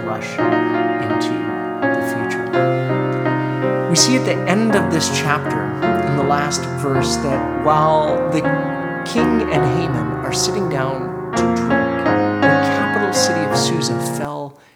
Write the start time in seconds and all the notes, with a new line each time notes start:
Already playing: A#2 C#3 F3 A#3 C#4 D#4 F4
0.02 F3
0.38 A#2 F#3 D#4
0.43 F4
0.52 D#4
0.74 F#3 F4
1.10 A#2 D#4
1.47 F#3
1.82 A#2 C#4
2.19 F#3
2.53 C3 C4 F4
2.89 G3 D#4
3.25 C3 D#4
3.62 G3 C4
3.97 C3 D#4
4.36 G3
4.70 F#2 A#3 C#4
5.09 C#3
5.46 F#3 D#4
5.82 F#2 A3 F4
6.21 F2
6.57 C3
6.95 D#2 A#3 F4
7.32 A#2 D#4
7.70 D#3 D#4
8.07 F3 C4
8.44 D#3 C#4
8.81 F3
9.17 D#2 F#3 D#4
9.54 C3 D#4 F#4
9.91 D#3
10.27 F#3
10.63 D#3
10.99 F#3
11.33 F2 F3 A#3
11.70 A#2 C#4
12.06 G#2 C4 D#4
12.42 D#3 C#4
12.80 G#3
13.15 G#2 C4
13.51 A#2 C#3 A#3
13.88 F3